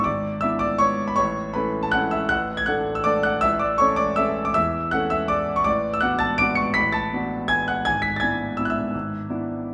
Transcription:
grand piano
0.04 G#1 D5 D6
0.41 B3 D4 E4 E5 E6
0.59 D5 D6
0.78 C#5 C#6
1.08 B5
1.16 A1 C#5 C#6
1.54 A3 C#4 E4 B4 B5
1.83 A5
1.92 A3 C#4 E4 F#5 F#6
2.11 E5 E6
2.29 A1 F#5 F#6
2.57 G#6
2.66 A3 D4 A4 F#5 F#6
2.95 E6
3.04 A3 D4 A4 D5 D6
3.23 F#5 F#6
3.41 A1 E5 E6
3.59 D5 D6
3.78 A3 C#4 A4 C#5 C#6
3.96 D5 D6
4.16 A3 C#4 A4 E5 E6
4.45 D6
4.54 E2 E5 E6
4.91 A3 C#4 A4 F#5 F#6
5.10 E5 E6
5.28 D5 D6
5.56 C#6
5.64 A1 D5 D6
5.94 E6
6.01 B3 D4 F#4 F#5 F#6
6.19 A5 A6
6.38 B3 D4 F#4 D6 D7
6.55 C#6 C#7
6.74 A1 B5 B6
6.92 A5 A6
7.13 B3 D4 F#4
7.48 G#5 G#6
7.68 F#5 F#6
7.85 G#1 G#5 G#6
8.02 B6
8.16 G#6 A6
8.21 B3 D4 E4 G#5
8.57 B3 D4 E4 E6
8.65 F#6
8.70 E5 E6
8.95 G#1
9.30 B3 D4 E4

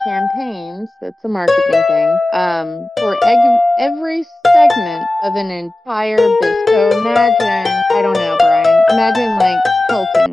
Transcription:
cuban tres
Already playing: G5
1.48 C#5
1.73 E5
2.97 D5
3.22 F5
4.45 F5
4.70 A5
6.18 A#4
6.42 G#4
6.67 A4
6.91 D5
7.16 F5
7.40 A5
7.65 G5
7.90 A#4
8.15 D5
8.40 F5
8.64 E5
8.89 G5
9.15 A5
9.40 F#5
9.65 G5
9.89 F5
10.15 E5

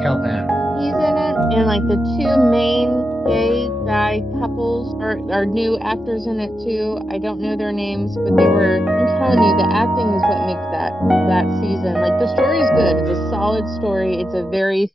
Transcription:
grand piano
Already playing: F#2 C#3 A#3 D#5 F5
0.09 C#4
0.49 G#4 G#5
0.93 F#4 D#5
1.36 D#2 F5
1.83 A#2
2.25 C#4 D#5
2.75 D#4
3.26 C#2 C#5
3.80 G#2
4.33 C#4
4.86 D#4
5.38 G#4
5.91 F4
6.42 G#4
6.92 D#4
7.42 C#4
7.93 G#2
8.16 A#4
8.28 F#2 F#3
8.33 A#3 D#4
8.38 F#4 C#5
8.87 D#5
9.26 F#2 F#3
9.31 A#3 D#4
9.36 F#4 A#5
10.23 G#5
11.00 F#2 F#3
11.04 A#3 D#4
11.10 F#4 F#5
11.95 D#5
12.38 C#5
12.60 D#5
12.71 D#2 F#3
12.76 A#3 D#4
12.81 F4

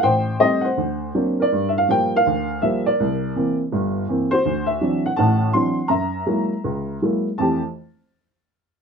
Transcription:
upright piano
0.03 A1 C5 G5
0.40 G3 A3 C4 D#5
0.61 C5 F#5
0.77 D2
1.15 F#3 A#3 C4 D4
1.40 A#4 D5
1.52 G2
1.69 E5
1.78 F5
1.89 F3 G3 A#3 G5
2.16 A#4 F5
2.27 D2
2.62 F3 G3 A#3 E5
2.86 A#4 D5
3.00 C2
3.36 E3 A#3 C4
3.72 G1 G2
4.09 E3 A#3 C4
4.31 F#4 C5
4.45 D2
4.66 E5
4.81 E3 F#3 C4 D4
5.06 F#5
5.16 A1 A2 F#5 A5
5.53 E3 F#3 C4 D4 C6
5.88 F#2 E5 A#5
6.26 F#3 G#3 A#3 E4
6.64 C#2
7.02 F#3 G#3 A#3 E4
7.38 F2 E3 A3 G4 A5

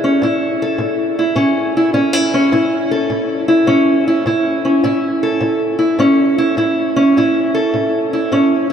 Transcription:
steel-string acoustic guitar
Already playing: A2 E4
0.04 C#4
0.22 A2 E4
0.62 A4
0.78 A2
1.19 E4
1.36 A2 C#4
1.77 E4
1.94 A2 C#4
2.13 E4
2.34 C#4
2.52 A2 E4
2.91 A4
3.10 A2
3.48 E4
3.67 A2 C#4
4.08 E4
4.26 A2 E4
4.65 C#4
4.84 A2 E4
5.23 A4
5.40 A2
5.79 E4
5.99 A2 C#4
6.38 E4
6.57 A2 E4
6.96 C#4
7.17 A2 E4
7.55 A4
7.74 A2
8.13 E4
8.32 A2 C#4

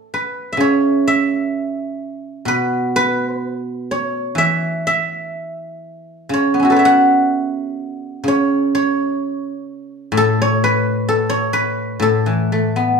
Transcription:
guzheng
Already playing: A4 B4 C#5 E5 F#5
0.14 B4
0.53 E5
0.57 C#3 C#5
1.07 E5
2.45 B2 B4
2.96 B4
3.91 C#5
4.35 E3 E5
4.87 E5
6.29 C#3
6.34 C#5
6.54 B3
6.60 C#4 E4
6.65 F#4
6.70 A4 B4
6.76 C#5 E5
6.85 F#5
8.24 C#3
8.28 C#5
8.75 C#5
10.12 A2
10.17 A4
10.42 C#5
10.64 B4
11.09 A4
11.29 C#5
11.53 B4
12.00 A2 A4
12.26 E3
12.52 A3
12.76 B3

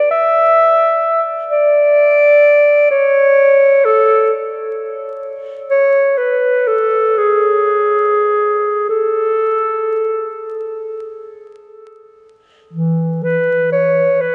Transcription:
clarinet
0.11 E5
1.51 D5
2.91 C#5
3.85 A4
5.70 C#5
6.17 B4
6.67 A4
7.17 G#4
8.89 A4
12.73 E3
13.23 B4
13.72 C#5
14.21 B4

